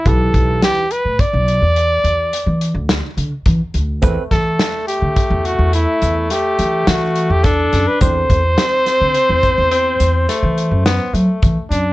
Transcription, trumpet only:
\new Staff \with { instrumentName = "Trumpet" } { \time 7/4 \key a \dorian \tempo 4 = 106 a'4 g'8 b'8 d''2. r2 | r8 a'4 g'4 fis'8 e'4 g'4 fis'8. g'16 a'8. b'16 | c''1. r8 d'8 | }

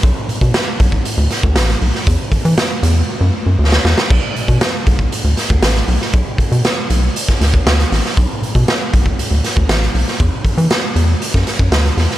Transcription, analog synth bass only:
\new Staff \with { instrumentName = "Analog synth bass" } { \clef bass \time 4/4 \key b \minor \tempo 4 = 118 b,,16 r16 b,16 b,16 r8 b,,8 r16 d,16 r16 d,16 a,,8 b,,16 r16 | e,16 r16 e16 e16 r8 e,8 r16 fis,16 r16 fis,16 d,8 e,16 r16 | b,,16 r16 b,16 b,16 r8 b,,8 r16 d,16 r16 d,16 a,,8 b,,16 r16 | b,,16 r16 b,16 b,16 r8 b,,8 r8 d,8 d,8 a,,16 r16 |
b,,16 r16 b,16 b,16 r8 b,,8 d,16 d,16 r16 d,16 a,,8 b,,16 r16 | e,16 r16 e16 e16 r8 e,8 r16 fis,16 r16 fis,16 d,8 e,16 r16 | }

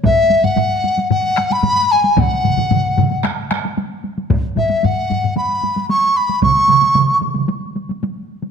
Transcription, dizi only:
\new Staff \with { instrumentName = "Dizi" } { \time 4/4 \tempo 4 = 113 e''8. fis''4~ fis''16 fis''8. b''8. gis''8 | fis''2 r2 | r8 e''8 fis''4 b''4 cis'''8 b''8 | cis'''4. r2 r8 | }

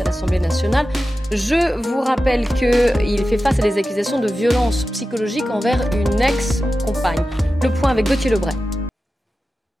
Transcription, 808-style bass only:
\new Staff \with { instrumentName = "808-style bass" } { \clef bass \time 4/4 \key aes \lydian \tempo 4 = 135 aes,,8 ees,4 aes,,2~ aes,,8 | r8. f,,8. f,,4 f,,4~ f,,16 c16 | r2 bes,,8. r4 r16 | r8. g,,8 d,16 g,,4 g,,4. |
aes,,8 ees,4 aes,,2~ aes,,8 | }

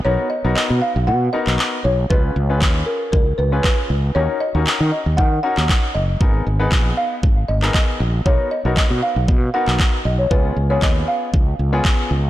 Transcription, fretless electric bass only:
\new Staff \with { instrumentName = "Fretless electric bass" } { \clef bass \time 4/4 \key ces \lydian \tempo 4 = 117 b,,16 r8 b,,16 r16 b,16 r16 b,,16 b,8 r16 b,,16 r8 b,,8 | des,8 des,8 ees,8 r8 des,8 des,8 r8 des,8 | ees,16 r8 ees,16 r16 ees16 r16 ees,16 ees8 r16 ees,16 r8 ges,,8 | aes,,8 aes,,8 bes,,8 r8 aes,,8 aes,,8 r8 bes,,8 |
b,,16 r8 b,,16 r16 b,16 r16 b,,16 b,8 r16 b,,16 r8 b,,8 | des,8 des,8 ees,8 r8 des,8 des,8 r8 des,8 | }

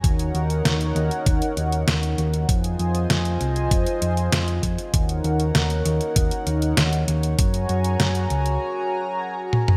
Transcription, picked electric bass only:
\new Staff \with { instrumentName = "Picked electric bass" } { \clef bass \time 4/4 \key ees \dorian \tempo 4 = 98 ees,8 ees,8 ees,8 ees,8 ees,8 ees,8 ees,8 ees,8 | f,8 f,8 f,8 c,8 f,8 f,8 f,8 f,8 | ees,8 ees,8 ees,8 ees,8 ees,8 ees,8 ees,8 ees,8 | ges,8 ges,8 ges,8 des,8 r2 | }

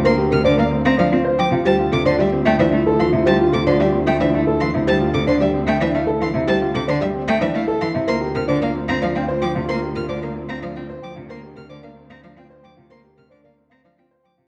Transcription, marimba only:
\new Staff \with { instrumentName = "Marimba" } { \time 3/4 \key g \dorian \tempo 4 = 112 c''16 r16 bes'16 c''16 d''16 r16 f''16 c''16 f''16 r16 g''16 f''16 | c''16 r16 a'16 c''16 d''16 r16 e''16 c''16 e''16 r16 f''16 e''16 | c''16 r16 a'16 c''16 d''16 r16 e''16 c''16 e''16 r16 f''16 e''16 | c''16 r16 a'16 c''16 d''16 r16 e''16 c''16 e''16 r16 f''16 e''16 |
c''16 r16 a'16 c''16 d''16 r16 e''16 c''16 e''16 r16 f''16 e''16 | c''16 r16 bes'16 c''16 d''16 r16 f''16 c''16 f''16 r16 g''16 f''16 | c''16 r16 bes'16 c''16 d''16 r16 f''16 c''16 f''16 r16 g''16 f''16 | c''16 r16 bes'16 c''16 d''16 r16 f''16 c''16 f''16 r16 g''16 f''16 |
c''16 r16 bes'16 c''16 d''16 r16 f''16 c''16 f''16 r16 g''16 f''16 | }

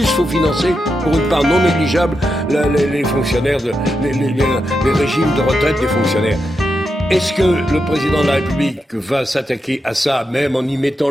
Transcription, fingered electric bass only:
\new Staff \with { instrumentName = "Fingered electric bass" } { \clef bass \time 4/4 \key f \mixolydian \tempo 4 = 110 bes,,8. bes,,8 r16 bes,,8 bes,,8. f,8. c,8 | f,,8 r16 f,,8 r16 a,,8 bes,,8 r16 bes,,8. bes,8 | f,,8. f,,8 r16 bes,,8 c,8. g,8. e,8 | f,8 r16 f,8 r16 f,8 f,8 r16 f,8. f8 | }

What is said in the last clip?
il faut financer, pour une part non négligeable, les fonctionnaires, les régimes de retraite des fonctionnaires. Est-ce que le président de la République va s'attaquer à ça, même en y mettant